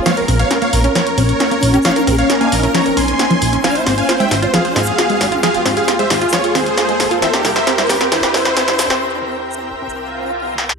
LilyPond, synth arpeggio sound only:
\new Staff \with { instrumentName = "Synth arpeggio sound" } { \time 4/4 \key f \minor \tempo 4 = 134 f16 r16 c'16 r16 des'16 bes16 r16 des'16 f16 r16 c'16 r16 des'16 bes16 r16 des'16 | f16 r16 c'16 r16 des'16 bes16 r16 des'16 f16 r16 des'16 r16 c'16 f16 r16 des'16 | f16 r16 c'16 r16 f'16 aes16 r16 f'16 f16 r16 c'16 r16 f'16 aes16 r16 f'16 | f16 r16 c'16 r16 f'16 aes16 r16 f'16 f16 r16 c'16 r16 f'16 aes16 r16 f'16 |
e16 r16 bes16 r16 c'16 g16 r16 c'16 e16 r16 bes16 r16 c'16 g16 r16 c'16 | r1 | }